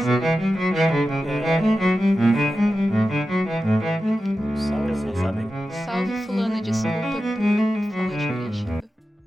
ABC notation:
X:1
M:3/4
L:1/16
Q:1/4=81
K:D
V:1 name="Cello" clef=bass
B,, E, G, F, E, D, C, D, E, A, F, G, | _B,, D, _A, G, =A,, D, F, E, A,, E, =A, G, | D,,4 F,, A,, C, E, F, B, G, A, | [K:A] A,, E, C B, G, A, G, F, D, B,, G,, E,, |]